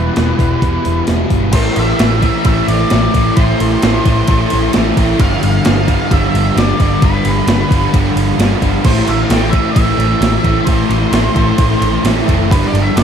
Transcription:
Already playing: E2 B2 E3 G3 B3 E4 B4
0.16 E1 E2 B2 E3, snare, open hi-hat
0.38 E1 E3 G3 B3 E4, kick, open hi-hat
0.62 E1 E2 B2 E3, kick, open hi-hat
0.85 E1 B2 E3, open hi-hat
1.07 E1 E2 B2 E3, snare, open hi-hat
1.30 G1, kick, open hi-hat
1.53 A1 A2 E3 A3 C4 E4 C5, kick, crash, ride
1.76 A1 E3 A3 C4 E4 E5, ride
1.98 A1 A2 E3 A3 C4 E4, snare, ride
2.22 A2 E3 A3 C4 E4, kick, ride
2.44 A1 A2 E3 A3 C4 E4 E5, kick, ride
2.68 A1 E3 A3 C4 E4 D5, ride
2.90 A1 A2 E3 A3 C4 E4, snare, ride
3.13 A1 A2 E3 A3 C4 E4, kick, ride
3.18 E3
3.36 A1 A2 E3 A3 C4 E4 C5, kick, ride
3.59 A1 A3 C4 E4, ride
3.63 E3
3.82 A1 A2 E3 A3 C4 E4, snare, ride
4.05 A1 A2 E3 A3 C4 E4, kick, ride
4.27 A1 A2 E3 A3 C4 E4, kick, ride
4.50 A1 A3 C4 E4, ride
4.55 E3
4.73 A1 A2 E3 A3 C4 E4, snare, ride
4.96 A1 A2 E3 A3 C4 E4, kick, ride
5.20 G1 G2 D3 F3 G3 B3 F4 F5, kick, ride
5.42 G1 F3 G3 B3 F4 F5, ride
5.46 D3
5.65 G1 G2 D3 F3 G3 B3 F4, snare, ride
5.87 G2 D3 F3 G3 B3 F4, kick, ride
6.11 G1 G2 D3 F3 G3 B3 F4 E5, kick, ride
6.34 G1 D3 F3 G3 B3 F4, ride
6.56 G1 G2 D3 F3 G3 B3 F4 D5, snare, ride
6.80 G1 G2 D3 F3 G3 B3 F4 D5, kick, ride
7.02 G1 G2 D3 F3 G3 B3 F4 B4, kick, ride
7.24 G1 D3 F3 G3 B3 F4, ride
7.47 G1 G2 D3 F3 G3 B3 F4, snare, ride
7.71 G1 G2 D3 F3 G3 B3 F4, kick, ride
7.93 G1 G2 D3 F3 G3 B3 F4, kick, ride
8.16 G1 D3 F3 G3 B3 F4, ride
8.38 G1 G2 D3 F3 G3 B3 F4, snare, ride
8.62 G1 G2 D3 F3 G3 B3 F4, kick, ride
8.84 A1 A2 E3 A3 C4 E4 C5, kick, crash
9.06 A1 E3 A3 C4 E4 E5, ride
9.22 F5
9.29 A1 A2 E3 A3 C4 E4, snare, ride
9.33 G5
9.50 A3 C4 E4 E5, kick, ride
9.55 A2 E3
9.71 E3 E5
9.75 A1 A2 A3 C4 E4, kick, ride
9.97 A1 E3 A3 C4 E4, ride
10.21 A1 A2 E3 A3 C4 E4, snare, ride
10.44 A1 A2 E3 A3 C4 E4, kick, ride
10.65 A1 A2 E3 A3 C4 C5, kick, ride
10.69 E4
10.89 A1 E3 A3 C4 E4, ride
11.11 A1 A2 E3 A3 C4 E4, snare, ride
11.34 A1 A2 E3 A3 C4 E4, kick, ride
11.58 A1 A2 E3 A3 C4 E4, kick, ride
11.80 A1 E3 A3 C4 E4, ride
12.03 A1 A2 E3 A3 C4 E4, snare, ride
12.27 F#1 A2 E3 A3 C4 E4, kick, ride
12.50 G1 G2 D3 F3 G3 B3 D4 B4, kick, ride
12.67 D5
12.73 G1 F3 G3 B3 D4, ride
12.77 D3
12.82 E5
12.96 G1 G2 D3 F3 G3 B3 D4 D5, snare, ride

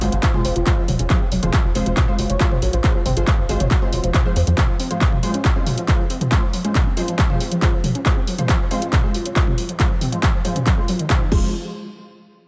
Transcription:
0.01 G#1 F#3 G#3 F4 C5, open hi-hat
0.12 G#1 F3, closed hi-hat
0.23 F3, kick, clap, closed hi-hat
0.34 F3 G#3 F4 C5, mid tom
0.45 F1 C4, open hi-hat
0.56 F1 F3, closed hi-hat
0.66 F3 G#3 F4 C5, kick, clap, closed hi-hat
0.78 F3
0.88 F1 F#3, mid tom, open hi-hat
0.99 F1 C#4, closed hi-hat
1.10 F#3 G#3 F4 C5, kick, clap, closed hi-hat
1.21 C4
1.32 F1 F#3, open hi-hat
1.43 F1 F3 G#3 F4 C5, closed hi-hat, mid tom
1.53 F3, kick, clap, closed hi-hat
1.65 F1 F3
1.75 F1 G#3 C4 F4 C5, open hi-hat
1.86 F1 F3, closed hi-hat
1.97 F3, kick, clap, closed hi-hat, mid tom
2.08 F3 G#3 F4 C5
2.19 F#1 F#3, open hi-hat
2.30 F#1 C#4, closed hi-hat
2.40 F#3 G#3 F4 C5, kick, clap, closed hi-hat
2.51 C4, mid tom
2.62 A#1 F#3, open hi-hat
2.73 A#1 F3, closed hi-hat
2.84 F3 G#3 F4 C5, kick, clap, closed hi-hat
2.95 F3
3.06 G#1 C4, mid tom, open hi-hat
3.17 G#1 F3 G#3 F4 C5, closed hi-hat
3.27 F3, kick, clap, closed hi-hat
3.38 G#1 F3
3.49 G#1 F#3 G#3 F4 C5, open hi-hat
3.60 G#1 C#4, closed hi-hat, mid tom
3.71 F#3, kick, clap, closed hi-hat
3.82 G#3 C4 F4 C5
3.93 F1 F#3, open hi-hat
4.04 F1 F3, closed hi-hat
4.14 F3, kick, clap, closed hi-hat, mid tom
4.25 F3 G#3 F4 C5
4.36 F2 C4, open hi-hat
4.47 F2 F3, closed hi-hat
4.58 F3 G#3 F4 C5, kick, clap, closed hi-hat, mid tom
4.69 F3
4.80 C4, open hi-hat
4.91 F3 G#3 F4 C5, closed hi-hat
5.01 F3, kick, clap, closed hi-hat
5.12 F3, mid tom
5.23 F#3 G#3 F4 C5, open hi-hat
5.34 C#4, closed hi-hat
5.45 F#3, kick, clap, closed hi-hat
5.56 G#3 C4 F4 C5
5.67 F#3, mid tom, open hi-hat
5.78 F3, closed hi-hat
5.88 F3 G#3 F4 C5, kick, clap, closed hi-hat
5.99 F3
6.10 C4, open hi-hat
6.21 F3, closed hi-hat, mid tom
6.32 G#3 F4 C5, kick, clap, closed hi-hat
6.43 F3
6.53 F#3, open hi-hat
6.64 G#3 C#4 F4 C5, closed hi-hat
6.75 F#3, kick, clap, closed hi-hat, mid tom
6.86 C4
6.97 F#3 G#3 F4 C5, open hi-hat
7.08 F3, closed hi-hat
7.19 F3, kick, clap, closed hi-hat
7.30 F3 G#3 F4 C5, mid tom
7.40 C4, open hi-hat
7.52 F3, closed hi-hat
7.62 F3 G#3 F4 C5, kick, clap, closed hi-hat
7.73 F3
7.84 F#3, mid tom, open hi-hat
7.95 C#4, closed hi-hat
8.06 F#3 G#3 F4 C5, kick, clap, closed hi-hat
8.17 C4
8.27 F#3, open hi-hat
8.38 F3 G#3 F4 C5, closed hi-hat, mid tom
8.49 F3, kick, clap, closed hi-hat
8.60 F3
8.71 G#3 C4 F4 C5, open hi-hat
8.82 F3, closed hi-hat
8.93 F3, kick, clap, closed hi-hat, mid tom
9.04 F3 G#3 F4 C5
9.14 F#3, open hi-hat
9.25 C#4, closed hi-hat
9.36 F#3 G#3 F4 C5, kick, clap, closed hi-hat
9.47 C4, mid tom
9.58 F#3, open hi-hat
9.69 F3, closed hi-hat
9.80 F3 G#3 F4 C5, kick, clap, closed hi-hat
9.91 F3
10.01 C4, mid tom, open hi-hat
10.12 F3 G#3 F4 C5, closed hi-hat
10.23 F3, kick, clap, closed hi-hat
10.34 F3
10.45 F#3 G#3 F4 C5, open hi-hat
10.56 C#4, closed hi-hat, mid tom
10.67 F#3, kick, clap, closed hi-hat
10.78 G#3 C4 F4 C5
10.88 F#3, open hi-hat
10.99 D#3, closed hi-hat
11.10 F3 G#3 F4 C5, kick, clap, closed hi-hat, mid tom
11.21 D#3
11.32 F1 F3 G#3 F4 C5, kick, crash

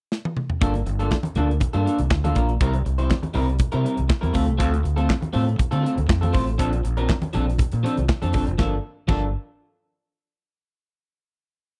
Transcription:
0.12 snare
0.25 high tom
0.37 mid tom
0.50 floor tom
0.61 G1 A#3 D4 F4 A4, kick, closed hi-hat, muted conga
0.74 muted clean electric guitar stroke, closed hi-hat, muted conga
0.86 G1, muted clean electric guitar stroke, closed hi-hat
0.99 A#3 D4 F4 A4, closed hi-hat
1.11 kick, snare, clap, muted conga, high conga
1.23 muted clean electric guitar stroke, closed hi-hat, muted conga, high conga
1.35 D2 A#3 D4 F4 A4, closed hi-hat, low conga
1.49 muted clean electric guitar stroke, closed hi-hat
1.60 muted clean electric guitar stroke, muted fingered electric bass stroke, kick, closed hi-hat, muted conga, low conga
1.73 G2 A#3 D4 F4 A4, closed hi-hat, muted conga
1.85 A#3 D4 F4 A4, closed hi-hat
1.99 C2, muted clean electric guitar stroke, closed hi-hat, high conga
2.11 D2, muted clean electric guitar stroke, kick, snare, clap
2.24 A#3 D4 F4 A4, closed hi-hat, muted conga, high conga
2.35 A#1 A#3 D4 F4 A#4, kick, closed hi-hat, low conga
2.49 muted clean electric guitar stroke, closed hi-hat
2.61 C2 G3 C4 E4 A#4, kick, closed hi-hat
2.74 muted clean electric guitar stroke, closed hi-hat, muted conga
2.85 C2, muted clean electric guitar stroke, closed hi-hat
2.98 G3 C4 E4 C5, closed hi-hat
3.10 kick, snare, clap, muted conga, high conga
3.23 muted clean electric guitar stroke, closed hi-hat, muted conga, high conga
3.34 C2 G3 C4 E4 A#4, open hi-hat, low conga
3.48 muted clean electric guitar stroke, closed hi-hat
3.59 muted clean electric guitar stroke, muted fingered electric bass stroke, kick, closed hi-hat, muted conga, low conga
3.72 C3 G3 C4 E4 A#4, closed hi-hat, muted conga
3.84 G3 C4 E4 A#4, closed hi-hat
3.96 C2, muted clean electric guitar stroke, closed hi-hat, high conga
4.08 muted clean electric guitar stroke, kick, snare, clap
4.21 E2 G3 C4 E4 A#4, closed hi-hat, muted conga, high conga
4.33 D2 A3 C4 F4 A4, kick, open hi-hat, low conga
4.46 C2, muted clean electric guitar stroke, closed hi-hat
4.58 D2 A3 C4 F4 A4, kick, closed hi-hat
4.71 muted clean electric guitar stroke, closed hi-hat
4.83 D2, muted clean electric guitar stroke, closed hi-hat
4.96 A3 C4 F4 A4, closed hi-hat
5.10 kick, snare, clap, muted conga, high conga
5.21 muted clean electric guitar stroke, closed hi-hat, high conga
5.33 A2 A3 C4 F4 A4, open hi-hat, low conga
5.46 muted clean electric guitar stroke, closed hi-hat
5.58 muted clean electric guitar stroke, muted fingered electric bass stroke, kick, closed hi-hat, muted conga, low conga
5.71 D3 A3 C4 F4 A4, closed hi-hat, muted conga
5.82 A3 C4 F4 A4
5.86 closed hi-hat
5.96 D2, muted clean electric guitar stroke, closed hi-hat, high conga
6.08 F2, muted clean electric guitar stroke, kick, snare, clap
6.21 A3 C4 F4 A4, closed hi-hat, muted conga, high conga
6.32 A1 A3 C4 F4 C5, kick, open hi-hat, low conga
6.46 muted clean electric guitar stroke, closed hi-hat
6.58 A#1 F3 C4 D4 A4, kick, closed hi-hat
6.72 muted clean electric guitar stroke, closed hi-hat
6.84 A#1, muted clean electric guitar stroke, closed hi-hat
6.97 F3 C4 D4 A#4, closed hi-hat
7.09 kick, snare, clap, high conga
7.22 muted clean electric guitar stroke, closed hi-hat, muted conga, high conga
7.33 A#1 F3 C4 D4 A4, closed hi-hat, low conga
7.47 muted clean electric guitar stroke, closed hi-hat
7.58 muted clean electric guitar stroke, muted fingered electric bass stroke, kick, closed hi-hat, muted conga, low conga
7.72 A#2, muted clean electric guitar stroke, closed hi-hat, muted conga
7.83 F3 C4 D4 A4, closed hi-hat
7.97 C2, muted clean electric guitar stroke, closed hi-hat, high conga
8.09 muted clean electric guitar stroke, kick, snare, clap, muted conga
8.22 F2 F3 C4 D4 A4, closed hi-hat, high conga
8.33 G1 F3 C4 D4 A4, kick, open hi-hat, low conga
8.46 F1, muted clean electric guitar stroke, closed hi-hat
8.58 G1 F3 A#3 D4 A4, kick, snare, high conga
9.08 G1 F3 A#3 D4 A4, kick, crash, high conga

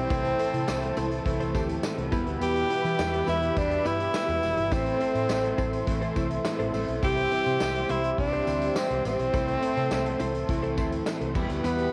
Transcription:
Already playing: E3 G3 C4 E4 C5
0.10 C2 A2 E3 A3 C4 E4 A4 C5 A5, kick, closed hi-hat, tambourine
0.25 closed hi-hat
0.39 C4 E4 A4 C5, closed hi-hat, tambourine
0.53 C3 C4 E4 A4 C5, closed hi-hat
0.67 C2 A2 E3 A3, snare, tambourine
0.82 muted clean electric guitar stroke, closed hi-hat
0.97 C2 C4 E4 A4 C5, closed hi-hat, tambourine
1.11 muted clean electric guitar stroke, closed hi-hat
1.25 C2 A2 E3 A3 C4 E4, muted clean electric guitar stroke, kick, closed hi-hat
1.40 C4 E4 A4 C5, closed hi-hat
1.54 D2 E3 A3 C4 E4 G4 A4 C5, kick, closed hi-hat, tambourine
1.69 muted clean electric guitar stroke, closed hi-hat
1.83 muted clean electric guitar stroke, snare, tambourine
1.98 C2, muted clean electric guitar stroke, closed hi-hat
2.11 E2 B2 E3 G3 B3 E4 G4 B4 E5 B5, kick, closed hi-hat, tambourine
2.26 D2 B3 E4 G4 B4, closed hi-hat
2.41 E2 B3 E4 G4 B4, closed hi-hat, tambourine
2.55 muted clean electric guitar stroke, closed hi-hat
2.69 B3 E4 G4 B4, closed hi-hat
2.84 E3 B3 E4 G4 B4, closed hi-hat
2.98 E2 B2 E3, snare, tambourine
3.13 muted clean electric guitar stroke, closed hi-hat
3.27 E2 B3 E4 G4 B4, closed hi-hat, tambourine
3.42 muted clean electric guitar stroke, closed hi-hat
3.55 E2 B2 E3 G3 B3 D4 G4, muted clean electric guitar stroke, kick, closed hi-hat, tambourine
3.71 muted clean electric guitar stroke, closed hi-hat
3.85 G2 E3 G3 B3 E4 G4 B4, closed hi-hat, tambourine
3.99 muted clean electric guitar stroke, closed hi-hat
4.14 muted clean electric guitar stroke, snare, tambourine
4.28 E2, muted clean electric guitar stroke, closed hi-hat
4.43 F1, closed hi-hat, tambourine
4.57 G1, muted clean electric guitar stroke, closed hi-hat
4.71 A1 A2 E3 A3 C4 E4 A4 C5 C6, kick, closed hi-hat, tambourine
4.86 muted clean electric guitar stroke, closed hi-hat
5.00 C4 E4 A4 C5, closed hi-hat
5.15 A2 C4 E4 A4 C5, closed hi-hat
5.29 A1 A2 E3 A3, snare, tambourine
5.43 muted clean electric guitar stroke, closed hi-hat
5.58 A1 C4 E4 A4 C5, kick, closed hi-hat, tambourine
5.73 muted clean electric guitar stroke, closed hi-hat
5.87 A1 A2 E3 A3 C4 E4, muted clean electric guitar stroke, kick, closed hi-hat, tambourine
6.01 C4 E4 A4 C5, closed hi-hat
6.15 C2 E3 A3 C4 E4 A4 C5, kick, closed hi-hat, tambourine
6.30 muted clean electric guitar stroke, closed hi-hat
6.45 muted clean electric guitar stroke, snare, tambourine
6.59 A1 C4 E4 A4 C5, closed hi-hat
6.73 A1 E3 A3 C4 E4 A4 C5, open hi-hat, tambourine
6.88 B1, muted clean electric guitar stroke, closed hi-hat
7.02 C2 C3 E3 G3 C4 E4 G4 C5 C6, kick, closed hi-hat, tambourine
7.17 muted clean electric guitar stroke, closed hi-hat
7.31 C4 E4 G4 C5, closed hi-hat, tambourine
7.46 C3 C4 E4 G4 C5, closed hi-hat
7.60 C2 C3 G3 C4, snare, tambourine
7.75 muted clean electric guitar stroke, closed hi-hat
7.89 C2 C4 E4 G4 C5, closed hi-hat, tambourine
8.03 muted clean electric guitar stroke, closed hi-hat
8.17 C2 C3 E3 G3 C4 D4 E4, muted clean electric guitar stroke, kick, closed hi-hat, tambourine
8.32 C4 E4 G4 C5, closed hi-hat
8.46 D2 E3 G3 C4 E4 G4 C5, closed hi-hat, tambourine
8.61 muted clean electric guitar stroke, closed hi-hat
8.76 C4, muted clean electric guitar stroke, snare, tambourine
8.90 C2, muted clean electric guitar stroke, closed hi-hat
9.04 A1 G3 C4, closed hi-hat, tambourine
9.19 B1, muted clean electric guitar stroke, closed hi-hat
9.32 C2 A2 E3 A3 C4 E4 A4 C5, kick, closed hi-hat, tambourine
9.48 muted clean electric guitar stroke, closed hi-hat
9.62 C4 E4 A4 C5, closed hi-hat, tambourine
9.76 C3 C4 E4 A4 C5, closed hi-hat
9.91 C2, snare, tambourine
10.05 muted clean electric guitar stroke, closed hi-hat
10.19 C2 C4 E4 A4 C5, closed hi-hat, tambourine
10.34 muted clean electric guitar stroke, closed hi-hat
10.48 C2 A2 E3 A3 C4 E4, muted clean electric guitar stroke, kick, closed hi-hat
10.63 C4 E4 A4 C5, closed hi-hat
10.77 D2 E3 A3 C4 E4 A4 C5, kick, closed hi-hat, tambourine
10.92 muted clean electric guitar stroke, closed hi-hat
11.06 muted clean electric guitar stroke, snare, tambourine
11.21 C2, muted clean electric guitar stroke, closed hi-hat
11.35 E2 B2 E3 G3 B3 E4 G4 B4 B5, kick, tambourine, crash
11.50 D2, muted clean electric guitar stroke, closed hi-hat
11.63 E2 B2 E3 B3 E4 G4 B4, closed hi-hat, tambourine
11.78 muted clean electric guitar stroke, closed hi-hat

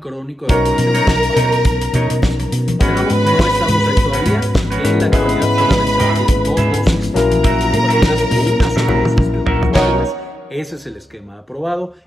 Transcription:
0.48 B1 F#3 B3 C#4 D#4 A#4 C#5 A#5, kick, closed hi-hat
0.65 closed hi-hat
0.78 B2, muted clean electric guitar stroke, closed hi-hat, muted conga
0.94 D#4 A#4 C#5, closed hi-hat
1.07 B1, kick, snare, high conga
1.23 muted clean electric guitar stroke, closed hi-hat
1.36 B2 D#4 A#4 C#5, closed hi-hat, low conga
1.52 muted clean electric guitar stroke, closed hi-hat
1.65 B1, kick, closed hi-hat, muted conga
1.81 muted clean electric guitar stroke, closed hi-hat
1.94 B2 D#4 A#4 C#5, closed hi-hat, muted conga, low conga
2.10 B2, muted clean electric guitar stroke, closed hi-hat
2.22 B1, muted clean electric guitar stroke, kick, snare, high conga
2.40 muted clean electric guitar stroke, closed hi-hat
2.52 B2, closed hi-hat
2.68 muted clean electric guitar stroke, closed hi-hat, high conga
2.79 G#1 G#3 B3 C#4 F#4 B4 B5, kick, closed hi-hat
2.97 closed hi-hat
3.10 G#2, muted clean electric guitar stroke, closed hi-hat, muted conga
3.26 C#4 F#4 B4, closed hi-hat
3.39 G#1, muted clean electric guitar stroke, kick, snare, high conga
3.55 muted clean electric guitar stroke, closed hi-hat
3.68 G#2, closed hi-hat, low conga
3.84 muted clean electric guitar stroke, closed hi-hat
3.97 G#1, muted clean electric guitar stroke, kick, closed hi-hat, muted conga
4.13 C#4 F#4 B4, closed hi-hat
4.25 G#2 C#4 F#4 B4, closed hi-hat, muted conga, low conga
4.42 G#2, muted clean electric guitar stroke, closed hi-hat
4.55 G#1, muted clean electric guitar stroke, kick, snare, high conga
4.71 C#4 F#4 B4, closed hi-hat
4.83 G#2 G#3 B3 C#4 F#4 A#4 B4, snare, closed hi-hat
5.00 muted clean electric guitar stroke, closed hi-hat, high conga
5.12 G#1 G#3 B3 C#4 E4 G#4 B4 E5 B5, kick, closed hi-hat
5.29 closed hi-hat
5.42 G#2, muted clean electric guitar stroke, closed hi-hat, muted conga
5.58 G#4 B4 E5, closed hi-hat
5.71 G#1, kick, snare, high conga
5.87 muted clean electric guitar stroke, closed hi-hat
5.99 G#2 G#4 B4 E5, closed hi-hat, low conga
6.16 muted clean electric guitar stroke, closed hi-hat
6.28 G#1, kick, closed hi-hat, muted conga
6.45 muted clean electric guitar stroke, closed hi-hat
6.57 G#2 G#4 B4 E5, closed hi-hat, muted conga, low conga
6.73 G#2, muted clean electric guitar stroke, closed hi-hat
6.86 G#1, muted clean electric guitar stroke, kick, snare, high conga
7.02 muted clean electric guitar stroke, closed hi-hat
7.14 A#1 F#3 A#3 C#4 E4 A#4 A#5, snare, closed hi-hat
7.31 muted clean electric guitar stroke, closed hi-hat, high conga
7.43 F#4 A#4 E5, kick, closed hi-hat
7.61 closed hi-hat
7.73 A#2, muted clean electric guitar stroke, closed hi-hat, muted conga
7.89 F#4 A#4 E5, closed hi-hat
8.02 A#1, muted clean electric guitar stroke, kick, snare, high conga
8.18 muted clean electric guitar stroke, closed hi-hat
8.31 A#2, open hi-hat, low conga
8.47 muted clean electric guitar stroke, closed hi-hat
8.60 A#1, muted clean electric guitar stroke, kick, snare, muted conga
8.76 A#2 F#4 A#4 E5, snare
8.88 A#1 F#3 A#3 C#4 E4 F#4 A#4 E5, muted conga, low conga
9.05 A#2, muted clean electric guitar stroke, high tom
9.17 A#1, kick, mid tom, high conga
9.34 muted clean electric guitar stroke, high conga
9.46 A#1 F#4 A#4 E5, floor tom
9.63 muted clean electric guitar stroke, floor tom, high conga
9.75 B1 F#3 B3 C#4 D#4 A#4 C#5 F#5, kick, snare, crash, muted conga

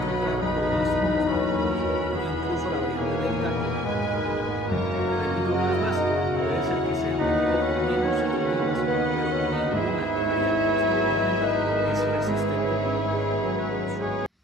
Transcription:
Already playing: B1 B2 F#3 D#4 B4 C#5 D#5 B5
0.11 F#4
0.39 F#2 F#3 D#4 G#4 B4 B5
0.73 E2
1.02 F#2
1.28 D#2 C#4 F#4 B4
1.58 A#4
1.70 A#4
1.87 B4
2.13 E1 E2 G#3 B3 D#4 E4 G#4
2.43 B4
2.55 G#4
2.72 G#4
2.98 B2 A#3 G#4 C#5 G#5
3.28 A#2
3.41 A#4 B4
3.56 B2
3.84 G#1 G#2 G#3 D#4 B4
4.14 A#4
4.44 B4
4.48 B3
4.68 F#1 F#2 A#3 C#4 F#4 A#4 C#5 A#5
4.99 F#4
5.11 C#5 D#5
5.26 C#4
5.52 C#3 C#4 F#4 A#4 A#5
5.74 E4
5.81 B2
5.95 D#4
6.09 C#3
6.15 F#4
6.36 E1 E2 E4 F#4 A#4 C#5 F#5
6.63 E4
6.78 G#4
6.92 F#4
7.18 D#2 B3 D#4 F#4 B4
7.49 B4
7.61 C#4
7.76 F#4
7.83 B3
8.02 D#3 C#4 A#4 C#5
8.07 C#4
8.32 C#3
8.45 B4
8.60 D#3
8.86 B3 F#4 B4 D#5 F#5
8.91 B3
9.17 A#4
9.31 C#4
9.44 B4
9.52 D#4
9.71 G#1 G#2 B3 E4 G#4 B4 E5
10.01 B4
10.15 C#5
10.29 E4
10.57 G#3
10.84 F#3
11.13 G#3
11.41 D#4 B4
11.69 A#4
11.86 A#4
11.97 B4
12.27 G#2 B3 C#4 E4 G#4 B4 C#5
12.56 C#5
12.84 C#4
13.13 G#3 G#4
13.42 F#3
13.58 B4
13.71 G#3
13.99 B3 C#4 G#4 B4 C#5

